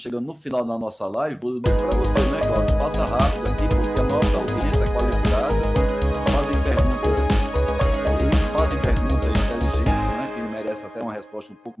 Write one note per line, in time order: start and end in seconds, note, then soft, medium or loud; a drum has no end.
1.64 1.75 G#1 loud
1.64 1.72 G#3 medium
1.64 2.40 G#3 loud
1.64 2.40 B3 medium
1.64 2.40 D#4 medium
1.64 2.40 G#4 loud
1.64 2.18 B4 medium
1.64 5.72 B4 medium
1.64 9.82 D#5 medium
1.64 9.82 G#5 medium
1.64 5.72 D#6 medium
1.64 kick loud
1.64 closed hi-hat medium
1.64 tambourine soft
1.79 1.89 G#3 medium
1.79 closed hi-hat soft
1.91 2.01 G#1 medium
1.91 2.02 B3 medium
1.91 closed hi-hat medium
1.91 tambourine medium
2.04 2.14 G#1 medium
2.04 2.10 G#3 medium
2.04 closed hi-hat soft
2.04 tambourine soft
2.15 2.27 G#1 loud
2.15 2.29 G#3 medium
2.15 2.40 C#5 loud
2.15 kick loud
2.15 snare loud
2.15 closed hi-hat medium
2.15 tambourine soft
2.30 2.42 F#3 medium
2.30 closed hi-hat soft
2.41 2.52 G#1 medium
2.41 3.68 G#3 medium
2.41 2.53 B3 medium
2.41 3.68 B3 medium
2.41 3.68 D#4 medium
2.41 3.68 G#4 medium
2.41 3.74 D#5 loud
2.41 closed hi-hat medium
2.41 tambourine medium
2.55 2.65 G#1 medium
2.55 2.68 G#3 loud
2.55 closed hi-hat soft
2.55 tambourine soft
2.68 2.78 G#1 loud
2.68 2.75 C#4 medium
2.68 kick loud
2.68 closed hi-hat medium
2.68 tambourine soft
2.81 2.92 G#3 medium
2.81 closed hi-hat soft
2.94 3.03 G#1 medium
2.94 3.04 B3 medium
2.94 closed hi-hat medium
2.94 tambourine medium
3.07 3.16 G#1 medium
3.07 3.13 G#3 medium
3.07 closed hi-hat soft
3.07 tambourine soft
3.20 3.29 D#2 loud
3.20 3.30 G#3 medium
3.20 kick loud
3.20 snare loud
3.20 closed hi-hat medium
3.20 tambourine soft
3.33 3.43 G#3 medium
3.33 closed hi-hat soft
3.45 3.55 G#1 medium
3.45 3.56 B3 medium
3.45 closed hi-hat soft
3.45 tambourine medium
3.58 3.68 G#1 medium
3.58 3.70 G#3 loud
3.58 closed hi-hat soft
3.58 tambourine soft
3.69 3.80 G#1 loud
3.69 4.45 G#3 loud
3.69 3.77 G#3 medium
3.69 4.45 B3 medium
3.69 4.45 D#4 medium
3.69 4.45 G#4 loud
3.69 3.94 B4 medium
3.69 kick loud
3.69 closed hi-hat medium
3.69 tambourine soft
3.84 3.94 G#3 medium
3.84 closed hi-hat soft
3.95 4.06 G#1 medium
3.95 4.07 B3 medium
3.95 4.43 B4 medium
3.95 closed hi-hat medium
3.95 tambourine medium
4.09 4.19 G#1 medium
4.09 4.16 G#3 medium
4.09 closed hi-hat soft
4.09 tambourine soft
4.22 4.32 G#1 loud
4.22 4.34 G#3 medium
4.22 kick loud
4.22 snare loud
4.22 closed hi-hat medium
4.22 tambourine soft
4.35 4.47 F#3 medium
4.35 closed hi-hat soft
4.48 4.57 G#1 medium
4.48 5.73 G#3 medium
4.48 5.73 B3 medium
4.48 4.58 B3 medium
4.48 5.73 D#4 medium
4.48 5.73 G#4 medium
4.48 closed hi-hat medium
4.48 tambourine medium
4.61 4.70 G#1 medium
4.61 4.73 G#3 loud
4.61 closed hi-hat soft
4.61 tambourine soft
4.72 4.83 G#1 loud
4.72 4.80 C#4 medium
4.72 5.22 G#4 medium
4.72 kick loud
4.72 closed hi-hat loud
4.72 tambourine soft
4.86 4.97 G#3 medium
4.86 kick medium
4.86 closed hi-hat soft
4.99 5.09 G#1 medium
4.99 5.09 B3 medium
4.99 closed hi-hat medium
4.99 tambourine medium
5.12 5.22 G#1 medium
5.12 5.18 G#3 medium
5.12 closed hi-hat soft
5.12 tambourine soft
5.23 5.34 D#2 loud
5.23 5.35 G#3 medium
5.23 5.29 G#4 medium
5.23 kick loud
5.23 snare loud
5.23 closed hi-hat medium
5.23 tambourine soft
5.38 5.48 G#3 medium
5.38 closed hi-hat soft
5.49 5.60 G#1 medium
5.49 5.61 B3 medium
5.49 5.76 A#4 medium
5.49 closed hi-hat soft
5.49 tambourine medium
5.63 5.73 G#1 medium
5.63 5.75 G#3 loud
5.63 closed hi-hat soft
5.63 tambourine soft
5.75 5.86 C#2 loud
5.75 6.50 G#3 loud
5.75 6.50 C#4 medium
5.75 5.82 C#4 medium
5.75 6.50 D#4 medium
5.75 6.50 G#4 loud
5.75 6.28 B4 medium
5.75 9.82 C#5 medium
5.75 9.82 D#6 medium
5.75 kick loud
5.75 closed hi-hat medium
5.75 tambourine soft
5.89 5.99 C#4 medium
5.89 closed hi-hat soft
6.02 6.11 C#2 medium
6.02 6.12 D#4 medium
6.02 closed hi-hat medium
6.02 tambourine medium
6.14 6.24 C#2 medium
6.14 6.21 C#4 medium
6.14 closed hi-hat soft
6.14 tambourine soft
6.26 6.37 C#2 loud
6.26 6.39 C#4 medium
6.26 6.74 C#5 medium
6.26 kick loud
6.26 snare loud
6.26 closed hi-hat medium
6.26 tambourine soft
6.40 6.52 B3 medium
6.40 closed hi-hat soft
6.53 6.63 C#2 medium
6.53 7.78 G#3 medium
6.53 7.78 C#4 medium
6.53 7.78 D#4 medium
6.53 6.63 D#4 medium
6.53 7.78 G#4 medium
6.53 closed hi-hat medium
6.53 tambourine medium
6.66 6.75 C#2 medium
6.66 6.78 C#4 loud
6.66 closed hi-hat soft
6.66 tambourine soft
6.77 6.88 C#2 loud
6.77 6.85 F#4 medium
6.77 7.04 C#5 loud
6.77 kick loud
6.77 closed hi-hat medium
6.77 tambourine soft
6.91 7.02 C#4 medium
6.91 closed hi-hat soft
7.03 7.14 C#2 medium
7.03 7.15 D#4 medium
7.03 7.56 G#4 loud
7.03 closed hi-hat medium
7.03 tambourine medium
7.17 7.27 C#2 medium
7.17 7.23 C#4 medium
7.17 closed hi-hat soft
7.17 tambourine soft
7.30 7.39 G#1 loud
7.30 7.40 C#4 medium
7.30 kick loud
7.30 snare loud
7.30 closed hi-hat medium
7.30 tambourine soft
7.43 7.53 C#4 medium
7.43 closed hi-hat soft
7.54 7.65 C#2 medium
7.54 7.66 D#4 medium
7.54 7.81 B4 medium
7.54 closed hi-hat soft
7.54 tambourine medium
7.68 7.78 C#2 medium
7.68 7.80 C#4 loud
7.68 closed hi-hat soft
7.68 tambourine soft
7.79 7.91 C#2 loud
7.79 8.55 G#3 loud
7.79 8.55 C#4 medium
7.79 7.87 C#4 medium
7.79 8.55 D#4 medium
7.79 8.55 G#4 loud
7.79 8.04 C#5 loud
7.79 kick loud
7.79 closed hi-hat medium
7.79 tambourine soft
7.94 8.04 C#4 medium
7.94 closed hi-hat soft
8.05 8.16 C#2 loud
8.05 8.17 D#4 medium
8.05 9.56 D#5 loud
8.05 closed hi-hat medium
8.05 tambourine medium
8.20 8.29 C#2 medium
8.20 8.26 C#4 medium
8.20 closed hi-hat soft
8.20 tambourine soft
8.32 8.42 C#2 loud
8.32 8.45 C#4 medium
8.32 kick loud
8.32 snare loud
8.32 closed hi-hat medium
8.32 tambourine soft
8.45 8.57 B3 medium
8.45 closed hi-hat soft
8.58 8.68 C#2 medium
8.58 9.83 G#3 medium
8.58 9.83 C#4 medium
8.58 9.83 D#4 medium
8.58 8.68 D#4 medium
8.58 9.83 G#4 medium
8.58 closed hi-hat medium
8.58 tambourine medium
8.71 8.80 C#2 medium
8.71 8.83 C#4 loud
8.71 closed hi-hat soft
8.71 tambourine soft
8.84 8.93 C#2 loud
8.84 8.90 F#4 medium
8.84 kick loud
8.84 closed hi-hat medium
8.84 tambourine soft
8.96 9.07 C#4 medium
8.96 kick medium
8.96 closed hi-hat soft
9.09 9.19 C#2 medium
9.09 9.16 C#5 medium
9.09 closed hi-hat medium
9.09 tambourine medium
9.22 9.32 C#2 medium
9.22 9.34 G#3 medium
9.22 closed hi-hat soft
9.22 tambourine soft
9.35 9.45 G#1 loud
9.35 9.47 C#4 loud
9.35 kick loud
9.35 snare loud
9.35 closed hi-hat medium
9.35 tambourine soft
9.48 9.58 C#4 medium
9.48 closed hi-hat soft
9.61 9.70 C#2 loud
9.61 9.71 C#4 medium
9.61 closed hi-hat soft
9.61 tambourine medium
9.73 9.83 C#2 medium
9.73 9.84 C#5 medium
9.73 closed hi-hat soft
9.73 tambourine soft
9.86 10.10 G#1 medium
9.86 10.05 G#3 medium
9.86 10.10 G#3 medium
9.86 10.05 C4 medium
9.86 10.05 D#4 medium
9.86 10.10 D#4 medium
9.86 10.05 G#4 medium
9.86 10.10 G#4 medium
9.86 10.10 C5 medium
9.86 10.10 G#5 medium
9.86 10.10 C6 medium
9.86 kick loud
9.86 crash medium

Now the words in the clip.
chegando no final da nossa live. Vou dizer para você, né, Cláudio? Passa rápido aqui, porque a nossa audiência é qualificada. É. Fazem perguntas, eh, eles fazem perguntas inteligentes, né, que merecem até uma resposta um pouco